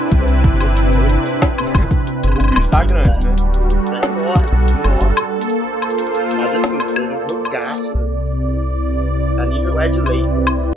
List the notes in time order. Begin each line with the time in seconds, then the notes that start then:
Already playing: C3 C4 D4 E4 B4
0.12 C2, kick, closed hi-hat
0.28 closed hi-hat
0.44 G1, kick
0.60 closed hi-hat, high woodblock
0.77 closed hi-hat
0.93 closed hi-hat
1.09 closed hi-hat
1.26 open hi-hat
1.42 kick, snare
1.58 closed hi-hat, high woodblock
1.75 G1, kick, open hi-hat, high woodblock
1.91 kick, closed hi-hat
2.07 closed hi-hat
2.23 G1, closed hi-hat, high woodblock
2.28 high woodblock
2.32 high woodblock
2.36 high woodblock
2.40 G1 G3, open hi-hat, high woodblock
2.44 high woodblock
2.48 high woodblock
2.52 high woodblock
2.56 D1, high woodblock
2.64 closed hi-hat
2.72 G1, kick, closed hi-hat
2.89 closed hi-hat
2.94 F#4
3.05 D1, kick
3.21 closed hi-hat
3.38 closed hi-hat
3.54 closed hi-hat
3.70 A4, closed hi-hat
3.87 closed hi-hat
4.03 snare, closed hi-hat
4.19 closed hi-hat
4.23 closed hi-hat
4.27 closed hi-hat
4.31 closed hi-hat
4.35 kick, closed hi-hat
4.40 closed hi-hat
4.44 closed hi-hat
4.48 closed hi-hat
4.52 B1
4.68 closed hi-hat
4.84 G1, closed hi-hat, high woodblock
5.01 G1, closed hi-hat
5.17 closed hi-hat, high woodblock
5.33 A#3
5.41 closed hi-hat
5.50 closed hi-hat
5.54 C5
5.76 F4
5.82 closed hi-hat, high woodblock
5.90 closed hi-hat
5.98 closed hi-hat
6.07 closed hi-hat
6.15 closed hi-hat
6.31 closed hi-hat
6.47 D5, open hi-hat
6.64 snare, closed hi-hat
6.80 closed hi-hat, high woodblock
6.88 open hi-hat
6.96 high woodblock
7.29 closed hi-hat
7.45 closed hi-hat, high woodblock
7.62 open hi-hat
7.66 open hi-hat
7.70 open hi-hat
7.74 open hi-hat
7.78 closed hi-hat
7.94 C2 C3
8.21 C4
8.27 E4
8.88 B4
10.06 high woodblock
10.47 high woodblock